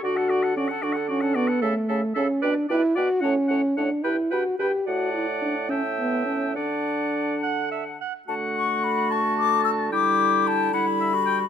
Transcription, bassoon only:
\new Staff \with { instrumentName = "Bassoon" } { \clef bass \time 6/8 \key d \major \tempo 4. = 73 d4. d4. | cis8 cis8 cis8 b,8 b,8 b,8 | a,8 a,8 a,8 g,8 g,8 g,8 | a,4. a,4. |
d2~ d8 r8 | d2.~ | d2. | }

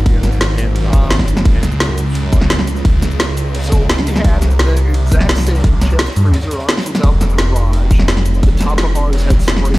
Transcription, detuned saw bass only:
\new Staff \with { instrumentName = "Detuned saw bass" } { \clef bass \time 4/4 \key c \phrygian \tempo 4 = 172 aes,,4 aes,,4. aes,,4. | des,1 | des,1 | c,1 |
c,4 r8 g,8 r2 | f,,1 | f,,1 | }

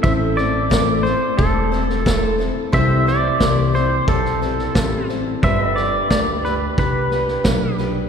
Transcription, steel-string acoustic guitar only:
\new Staff \with { instrumentName = "Steel-string acoustic guitar" } { \time 4/4 \key a \minor \tempo 4 = 89 <a, e a c' e' c''>8 <a c' e' c''>8 <a, e a c' e' c''>8 <a c' e' c''>8 <a c' e' c''>8 <a c' e' c''>8 <a, e a c' e' c''>8 <a c' e' c''>8 | <c e g c' e' c''>8 <g c' e' c''>8 <c e g c' e' c''>8 <g c' e' c''>8 <g c' e' c''>8 <g c' e' c''>8 <c e g c' e' c''>8 <g c' e' c''>8 | <g d' g' b'>8 <d' g' b'>8 <g d' g' b'>8 <d' g' b'>8 <g d' g' b'>8 <d' g' b'>8 <g d' g' b'>8 <d' g' b'>8 | }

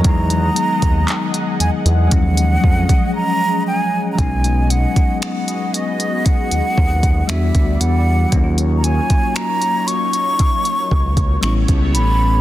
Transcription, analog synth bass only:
\new Staff \with { instrumentName = "Analog synth bass" } { \clef bass \time 4/4 \key ees \minor \tempo 4 = 58 e,8 r16 dis,16 r8 e,16 e,16 ees,8 f,16 r4 r16 | \key ces \lydian b,,8. r4. dis,16 dis,8 e,16 d,16 e,8 | ees,8. r4. r16 des,8 a,,16 cis,16 a,,8 | }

